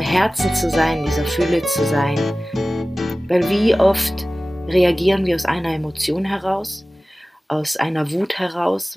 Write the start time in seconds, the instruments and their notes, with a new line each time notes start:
Already playing: upright bass E1
0.05 steel-string acoustic guitar E3 G3 C#4 E4 A4
0.38 upright bass G1, steel-string acoustic guitar D3 F#3 B3 D4 G4 F#5
0.73 steel-string acoustic guitar D3 F#3 B3 D4 G4 D5
1.06 upright bass D2, steel-string acoustic guitar D3 F#3 B3 D4 G4 A4
1.28 steel-string acoustic guitar B4
1.40 steel-string acoustic guitar D3 F#3 B3 D4 G4 D5
1.63 steel-string acoustic guitar C#5
1.76 upright bass A1, steel-string acoustic guitar E3 G3 C#4 E4 A4
2.16 steel-string acoustic guitar E3 G3 C#4 E4 A4
2.53 upright bass E1, steel-string acoustic guitar E3 G3 C#4 E4 A4
2.97 steel-string acoustic guitar E3 G3 C#4 E4 A4
3.41 upright bass D2, steel-string acoustic guitar D3 F#3 A3 F#4 D5